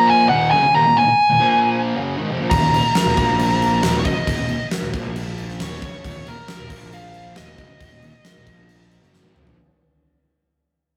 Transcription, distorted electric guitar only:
Already playing: A#2 F3 A#3
0.29 D#2 A#2 D#3
0.52 F#2 C#3
0.64 muted distorted electric guitar stroke
0.74 D#2 A#2
0.86 D#2 A#2
0.97 D#2 A#2
1.08 muted distorted electric guitar stroke
1.30 D#2 A#2
1.40 A#2 F3 A#3
1.95 F#2 C#3 F#3
2.18 G#2 D#3
2.29 F2 C3
2.40 A#2 F3
2.51 D#2 A#2
2.62 D#2 A#2
2.73 D#2 A#2
2.84 muted distorted electric guitar stroke
3.06 D#2 A#2
3.17 A#2 F3 A#3
3.83 D#2 A#2 D#3
4.06 F#2 C#3
4.17 muted distorted electric guitar stroke
4.27 D#2 A#2
4.39 D#2 A#2
4.50 D#2 A#2
4.61 muted distorted electric guitar stroke
4.83 D#2 A#2
4.94 A#2 F3 A#3
5.60 D#2 A#2 D#3
5.82 F#2 C#3
5.93 muted distorted electric guitar stroke
6.03 D#2 A#2
6.14 D#2 A#2
6.25 D#2 A#2
6.36 muted distorted electric guitar stroke
6.58 D#2 A#2
6.69 A#2 F3 A#3
7.36 D#2 A#2 D#3
7.58 F#2 C#3
7.69 muted distorted electric guitar stroke
7.79 D#2 A#2
7.91 D#2 A#2
8.02 D#2 A#2
8.13 muted distorted electric guitar stroke
8.35 D#2 A#2
8.46 A#2 F3 A#3
9.01 F#2 C#3 F#3
9.24 G#2 D#3
9.34 F2 C3
9.45 A#2 F3

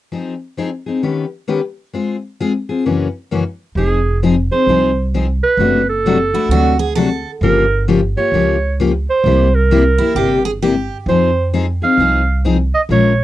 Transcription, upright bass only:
3.75 F1
4.67 C2
5.57 F#1
6.49 D2
7.41 G1
8.32 C#2
9.24 C2
10.15 G1
11.06 F2
11.98 C2
12.89 A#1

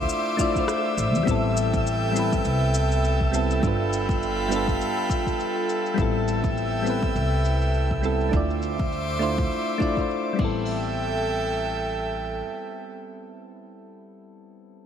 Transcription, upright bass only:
0.98 A1
1.14 E2
1.27 A1
2.45 C2
3.63 G1
5.98 A1
7.16 C2
8.33 D2
10.39 A1

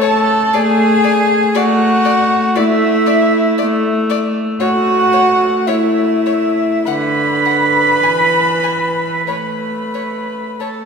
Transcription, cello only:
0.02 A4
0.54 G#4
1.56 F#4
2.57 E4
4.60 F#4
5.67 E4
6.86 B4
9.29 B4
10.60 A4

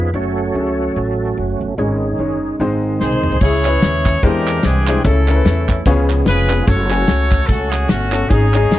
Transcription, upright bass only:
Already playing: F2
0.14 F#1
0.55 C#2
0.96 A1
1.37 F#1
1.61 G1
1.78 G#1
2.19 F#1
2.60 G#1
3.01 C2
3.41 C#2
3.83 D#2
4.23 E2
4.64 C2
5.04 C#2
5.45 E2
5.86 C#2
6.26 F1
6.68 F#1
7.09 C#2
7.49 C#2
7.90 G1
8.30 G#1
8.71 F#1

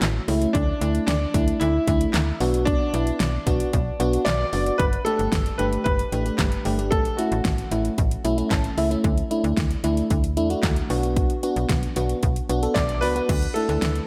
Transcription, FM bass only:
0.02 A1
0.28 C#2
0.55 D2
0.81 D2
1.08 D2
1.34 D2
1.61 D2
1.88 D2
2.14 D2
2.40 B1
2.94 B1
3.20 B1
3.47 B1
3.74 B1
4.00 B1
4.26 B1
4.53 F#1
4.79 G1
5.19 G1
5.32 G1
5.59 G1
5.86 G1
6.12 A1
6.39 G1
6.65 G1
6.92 A1
7.32 A1
7.45 A1
7.71 A1
7.98 A1
8.25 B1
8.51 A1
8.78 C#2
9.04 D2
9.44 D2
9.57 D2
9.84 D2
10.11 D2
10.37 E2
10.63 D2
10.90 B1
11.56 B1
11.70 B1
11.96 B1
12.23 B1
12.49 B1
12.76 B1
13.02 C#2
13.29 D2
13.69 D2
13.82 D2

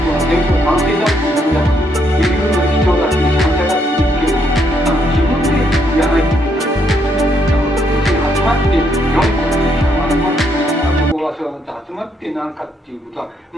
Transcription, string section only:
Already playing: E3 B3 D4 G4 F#5
1.66 A3 F#5
3.98 E3 B3 G4
6.31 A3 B3
8.64 E3 D4 F#5
10.98 A3

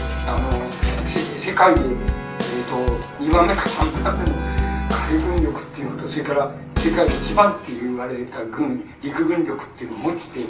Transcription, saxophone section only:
Already playing: C4 E4 B4
1.76 B3 C#4 G#4
3.96 E4 G4 B4
6.77 C#3 B3 G#4
7.08 C#3 B3 G#4

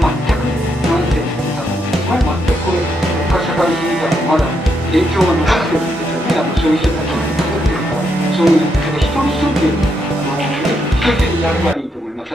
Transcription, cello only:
0.01 B2
2.76 D3
3.57 E3
4.11 D3
4.39 C3
4.65 B2
5.19 E3
7.10 E3
7.65 E3
7.93 F#3
8.75 E3
9.02 D3
9.57 G3
11.46 F#3

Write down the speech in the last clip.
全くナンセンスだと思います。つまり全くこれ、国家社会主義者のまだ影響が残ってるんですよね。あの、そういう人たちが残ってるから、そういうやつで。だから一人一人で、あのね、一人一人やればいいと思います。